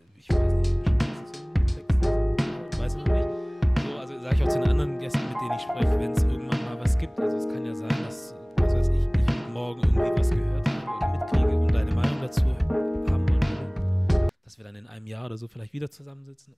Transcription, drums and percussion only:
0.30 kick loud
0.30 closed hi-hat medium
0.64 closed hi-hat medium
0.87 kick medium
1.00 cross-stick medium
1.00 snare loud
1.00 closed hi-hat loud
1.34 closed hi-hat medium
1.56 kick medium
1.68 closed hi-hat medium
1.90 kick medium
2.03 closed hi-hat medium
2.38 cross-stick medium
2.38 snare loud
2.38 closed hi-hat medium
2.72 closed hi-hat medium
3.06 kick loud
3.62 kick medium
3.76 cross-stick medium
3.76 snare loud
4.31 kick medium
4.65 kick loud
5.14 cross-stick loud
5.14 snare loud
5.82 kick loud
6.17 kick medium
6.52 cross-stick medium
6.52 snare loud
6.85 kick medium
7.90 cross-stick medium
7.90 snare loud
8.58 kick loud
9.14 kick medium
9.28 cross-stick medium
9.28 snare loud
9.83 kick medium
10.17 kick medium
10.66 cross-stick loud
10.66 snare loud
11.34 kick loud
11.69 kick loud
12.04 cross-stick medium
12.04 snare loud
12.37 kick medium
13.28 kick medium
13.42 cross-stick loud
13.42 snare loud
14.10 kick loud
14.10 closed hi-hat medium

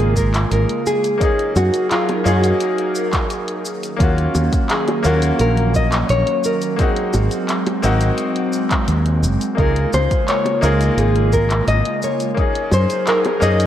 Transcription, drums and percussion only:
0.00 closed hi-hat soft
0.16 kick medium
0.16 shaker medium
0.34 clap medium
0.34 closed hi-hat soft
0.34 shaker soft
0.52 closed hi-hat medium
0.52 shaker soft
0.69 closed hi-hat soft
0.87 shaker medium
1.04 closed hi-hat soft
1.04 shaker soft
1.21 kick loud
1.21 closed hi-hat medium
1.21 shaker soft
1.39 closed hi-hat soft
1.56 high bongo medium
1.56 shaker medium
1.74 closed hi-hat soft
1.74 shaker soft
1.91 clap medium
1.91 closed hi-hat soft
1.91 shaker soft
2.09 closed hi-hat soft
2.09 high bongo medium
2.26 shaker medium
2.44 closed hi-hat soft
2.44 shaker soft
2.60 closed hi-hat medium
2.60 shaker soft
2.78 closed hi-hat soft
2.95 shaker medium
3.13 kick medium
3.13 clap medium
3.13 closed hi-hat soft
3.13 shaker soft
3.30 closed hi-hat medium
3.30 shaker soft
3.48 closed hi-hat soft
3.65 shaker medium
3.83 closed hi-hat soft
3.83 shaker soft
4.00 kick loud
4.00 closed hi-hat medium
4.00 shaker soft
4.18 closed hi-hat soft
4.35 high bongo medium
4.35 shaker medium
4.53 kick loud
4.53 closed hi-hat soft
4.53 shaker soft
4.70 clap medium
4.70 closed hi-hat soft
4.70 shaker soft
4.88 closed hi-hat soft
4.88 high bongo medium
5.04 shaker medium
5.22 closed hi-hat soft
5.22 shaker soft
5.39 closed hi-hat medium
5.39 shaker soft
5.57 closed hi-hat soft
5.74 kick medium
5.74 shaker medium
5.92 clap medium
5.92 closed hi-hat soft
5.92 shaker soft
6.09 closed hi-hat medium
6.09 shaker soft
6.27 closed hi-hat soft
6.44 shaker medium
6.61 closed hi-hat soft
6.61 shaker soft
6.79 kick loud
6.79 closed hi-hat soft
6.79 shaker soft
6.96 closed hi-hat soft
7.13 high bongo medium
7.13 shaker medium
7.31 closed hi-hat soft
7.31 shaker soft
7.49 clap medium
7.49 closed hi-hat medium
7.49 shaker soft
7.66 closed hi-hat soft
7.66 high bongo medium
7.83 shaker medium
8.01 closed hi-hat soft
8.01 shaker soft
8.18 closed hi-hat medium
8.18 shaker soft
8.36 closed hi-hat soft
8.53 shaker medium
8.71 kick loud
8.71 clap medium
8.71 closed hi-hat soft
8.71 shaker soft
8.88 closed hi-hat soft
8.88 shaker soft
9.06 closed hi-hat soft
9.23 shaker medium
9.41 closed hi-hat soft
9.41 shaker soft
9.58 kick loud
9.58 closed hi-hat medium
9.58 shaker soft
9.76 closed hi-hat soft
9.93 high bongo medium
9.93 shaker medium
10.11 kick loud
10.11 closed hi-hat soft
10.11 shaker soft
10.28 clap medium
10.28 closed hi-hat soft
10.28 shaker soft
10.45 closed hi-hat soft
10.45 high bongo medium
10.63 shaker medium
10.81 closed hi-hat soft
10.81 shaker soft
10.98 closed hi-hat soft
10.98 shaker soft
11.16 closed hi-hat soft
11.33 kick medium
11.33 shaker medium
11.50 clap medium
11.50 closed hi-hat soft
11.50 shaker soft
11.68 closed hi-hat soft
11.68 shaker soft
11.85 closed hi-hat soft
12.02 shaker medium
12.20 closed hi-hat soft
12.20 shaker soft
12.37 kick loud
12.37 closed hi-hat medium
12.37 shaker soft
12.55 closed hi-hat soft
12.71 high bongo medium
12.71 shaker medium
12.90 closed hi-hat soft
12.90 shaker soft
13.07 clap medium
13.07 closed hi-hat medium
13.07 shaker soft
13.25 closed hi-hat soft
13.25 high bongo medium
13.42 shaker medium
13.60 closed hi-hat soft
13.60 shaker soft

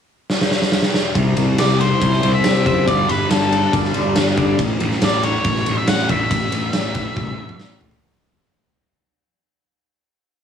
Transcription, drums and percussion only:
0.29 snare medium
0.41 snare medium
0.51 snare medium
0.62 snare medium
0.72 snare medium
0.82 snare medium
0.94 snare medium
1.15 kick loud
1.15 ride medium
1.37 ride medium
1.58 snare loud
1.58 ride loud
1.81 ride medium
2.02 kick loud
2.02 ride medium
2.12 snare soft
2.23 ride medium
2.44 snare loud
2.44 ride medium
2.66 kick medium
2.66 ride medium
2.88 kick loud
2.88 ride medium
3.09 ride medium
3.31 snare loud
3.31 ride medium
3.53 ride medium
3.73 kick medium
3.73 ride medium
3.85 snare soft
3.94 ride medium
4.16 snare loud
4.16 ride medium
4.37 kick medium
4.37 ride medium
4.59 kick loud
4.59 ride medium
4.80 ride medium
4.91 snare soft
5.02 snare loud
5.02 ride medium
5.23 ride medium
5.44 kick loud
5.44 ride medium
5.56 snare soft
5.66 ride medium
5.87 snare loud
5.87 ride loud
6.09 kick medium
6.09 ride medium
6.31 kick loud
6.31 ride loud
6.52 ride medium
6.73 snare loud
6.73 ride medium
6.95 kick medium
6.95 ride medium
7.16 kick medium
7.16 high tom medium
7.27 high tom medium
7.49 mid tom medium
7.59 snare medium
7.81 floor tom medium
7.91 floor tom medium

